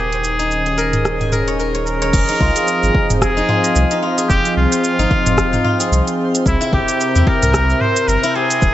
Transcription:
Already playing: sub bass D#1, analog synth pad D#3 A#4, guzheng E4 G4 A#4 G5, muted trumpet G#4, synth texture C5
0.12 closed hi-hat, shaker
0.24 shaker
0.35 analog synth pad C#4, guzheng D#4
0.40 analog synth pad G#4, closed hi-hat, shaker
0.51 shaker
0.58 analog synth pad D#5
0.66 guzheng G#4, closed hi-hat, shaker
0.78 guzheng A#4, shaker
0.93 closed hi-hat, mid tom, shaker
1.05 cross-stick, shaker
1.21 guzheng G#5, closed hi-hat, mid tom, shaker
1.32 guzheng A#4, mid tom, shaker
1.48 guzheng C#5, closed hi-hat, shaker
1.59 guzheng A#4, shaker
1.75 guzheng C#5, closed hi-hat, shaker
1.86 muted trumpet A#4, shaker
2.02 guzheng C#5, closed hi-hat, shaker
2.13 sub bass F1, analog synth pad F3, synth texture C5, kick, crash, shaker
2.29 guzheng D#4, closed hi-hat, shaker
2.41 sub bass C2, guzheng F4, kick
2.47 analog synth pad C4
2.56 guzheng G#4, closed hi-hat, shaker
2.68 shaker
2.83 sub bass G#1, shaker
2.95 kick
3.10 sub bass F1, closed hi-hat, mid tom, shaker
3.22 muted trumpet G#4, kick, cross-stick, shaker
3.37 guzheng D#4, shaker
3.49 guzheng F4, mid tom
3.64 closed hi-hat, shaker
3.76 sub bass C2, shaker
3.91 guzheng D#4, closed hi-hat, shaker
4.02 guzheng F4
4.18 guzheng G#4, closed hi-hat, shaker
4.30 sub bass F1, muted trumpet G4, kick, shaker
4.45 closed hi-hat, shaker
4.57 sub bass C2, muted trumpet F4
4.72 closed hi-hat, shaker
4.84 shaker
4.99 sub bass G#1, guzheng D#4, shaker
5.11 guzheng F4, kick
5.26 sub bass F1, closed hi-hat, mid tom, shaker
5.38 kick, cross-stick, shaker
5.53 guzheng D#4, mid tom, shaker
5.64 guzheng F4, mid tom
5.80 guzheng G#4, closed hi-hat, shaker
5.92 sub bass C2, shaker
6.07 closed hi-hat, shaker
6.35 closed hi-hat, shaker
6.46 sub bass C2, analog synth pad C3, muted trumpet E4, kick, shaker
6.61 guzheng E4, analog synth pad A#4, closed hi-hat, shaker
6.73 sub bass G1, guzheng G4, muted trumpet G4, kick
6.88 closed hi-hat, shaker
7.01 shaker
7.15 sub bass E2, guzheng E4, shaker
7.27 guzheng G4, muted trumpet A#4, kick
7.42 sub bass C2, guzheng A#4, analog synth pad E5, closed hi-hat, mid tom, shaker
7.54 kick, cross-stick, shaker
7.70 shaker
7.81 muted trumpet C5, mid tom
7.96 closed hi-hat, shaker
8.08 sub bass G1, muted trumpet A#4, shaker
8.23 guzheng E4, closed hi-hat, shaker
8.35 guzheng G4, muted trumpet G#4
8.50 closed hi-hat, shaker
8.62 sub bass D#1, analog synth pad D#3, kick, shaker

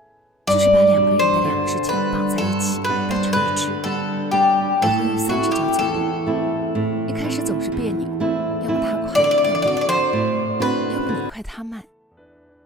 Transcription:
0.47 nylon-string guitar G2, bouzouki D5
0.96 nylon-string guitar B2 G3 D4
1.19 bouzouki C5
1.44 nylon-string guitar D3
1.89 nylon-string guitar G3, bouzouki B4
1.93 nylon-string guitar B3 D4
2.38 nylon-string guitar G2, bouzouki A4
2.84 bouzouki B4
2.89 nylon-string guitar G3 B3 D4
3.11 bouzouki C5
3.33 nylon-string guitar D3, bouzouki B4
3.84 nylon-string guitar G3 B3 D4, bouzouki A4
4.31 nylon-string guitar G3 B3 D4, bouzouki G4
4.82 nylon-string guitar A2, bouzouki A4
5.29 nylon-string guitar A3 C4 E4, bouzouki F#4
5.52 bouzouki G4
5.79 nylon-string guitar E2, bouzouki A4
6.26 nylon-string guitar A3 C4 E4
6.75 nylon-string guitar A2
7.24 nylon-string guitar A3 C4 E4
7.72 nylon-string guitar E2
8.20 nylon-string guitar A3 C4 E4
8.68 nylon-string guitar A3 C4 E4
9.15 nylon-string guitar D3, bouzouki D5
9.24 bouzouki D5
9.31 bouzouki D5
9.38 bouzouki D5
9.44 bouzouki D5
9.55 bouzouki D5
9.62 nylon-string guitar C4 D4 F#4, bouzouki D5
9.67 bouzouki D5
9.77 bouzouki D5
9.81 bouzouki D5
9.89 bouzouki C5
10.13 nylon-string guitar A2
10.60 nylon-string guitar C4 D4 F#4, bouzouki B4
11.09 nylon-string guitar D3

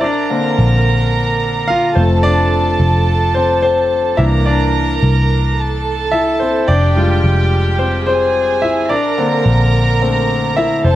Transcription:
0.01 picked electric bass A#1, grand piano D4 D5, violin section A#4 A#5
0.30 grand piano D3 A#3 C4
0.59 picked electric bass A#1
1.68 grand piano F4 F5
1.95 picked electric bass F1, grand piano F3 A3 C4 C5, violin section A4 A5
2.23 grand piano D4 D5
2.80 picked electric bass F1
3.34 grand piano C4 C5
3.62 grand piano C4 C5
4.17 picked electric bass C2, grand piano E3 A#3 D4 E4 E5, violin section A#4 A#5
4.46 grand piano D4 D5
5.03 picked electric bass C2
5.58 violin section A4 A5
6.12 grand piano E4 E5
6.40 grand piano C4 C5
6.68 picked electric bass F1, grand piano D4 D5, violin section G4 G5
6.96 grand piano G3 G#3 F4
7.24 picked electric bass F1
7.79 grand piano C4 C5
8.06 grand piano C4 C5, violin section G#4 G#5
8.62 grand piano E4 E5
8.89 picked electric bass A#1, grand piano D4 D5, violin section A#4 A#5
9.18 grand piano D3 A#3 C4
9.46 picked electric bass A#1
10.02 grand piano D3 A3 C4
10.57 grand piano E4 E5
10.84 picked electric bass F1, grand piano C4 C5, violin section A4 A5

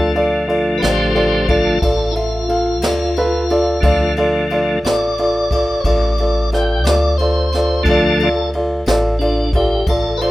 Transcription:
Already playing: upright bass D2, tonewheel organ D3 F3 A3 A4
0.15 grand piano F4 A4 D5, ride
0.48 grand piano F4 A4 D5, ride
0.78 tonewheel organ B4
0.82 upright bass A1, grand piano F4 A4 D5, tonewheel organ G4 C5, snare, ride
1.15 grand piano F4 A4 D5, tonewheel organ G4 C5, ride
1.47 tonewheel organ D3 F3 A3 F4 A4, grand piano F4 A4 D5, kick, ride
1.82 upright bass A1, grand piano F4 A4 D5, tonewheel organ F4 A4, kick, ride
2.11 tonewheel organ E4, grand piano A4
2.15 grand piano F4 E5, tonewheel organ F4, ride
2.48 grand piano F4 A4 F5, ride
2.82 upright bass D2, grand piano F4 A4 D5, snare, ride
3.16 grand piano F4 A4 B4, ride
3.50 grand piano F4 A4 D5, ride
3.81 upright bass D2, tonewheel organ D3 F3 A3, grand piano F4 A4 D5, kick, ride
4.16 grand piano F4 A4 D5, ride
4.50 grand piano F4 A4 D5, ride
4.83 upright bass A1, grand piano F4 A4 D5, tonewheel organ D5, snare, ride
5.18 grand piano F4 A4 D5, ride
5.51 grand piano F4 A4 D5, kick, ride
5.80 upright bass A1, tonewheel organ C#5, kick
5.85 grand piano F4 A4 D5, tonewheel organ D5, ride
6.18 grand piano F4 A4 D5, ride
6.52 grand piano F4 A4 D5, tonewheel organ G5, snare, ride
6.84 upright bass D2, grand piano F4 A4 D5, tonewheel organ D5, snare, ride
7.18 grand piano F4 A4 D5, tonewheel organ C5, ride
7.52 grand piano F4 A4 D5, snare, ride
7.83 upright bass D2, tonewheel organ D3 F3 A3 A4, kick, ride
7.89 grand piano F4 A4 D5
8.20 grand piano F4 A4, ride
8.24 grand piano D5
8.53 grand piano F4 A4 D5, ride
8.86 upright bass A1, grand piano F4 A4 D5, snare, ride
9.19 tonewheel organ D4, grand piano F4 A4 D5, ride
9.53 grand piano F4 A4 D5, tonewheel organ G4, kick, ride
9.87 upright bass A1, grand piano F4 A4 D5, tonewheel organ A4, kick, ride
10.17 grand piano F4, tonewheel organ B4, ride
10.22 grand piano A4 D5, tonewheel organ C5

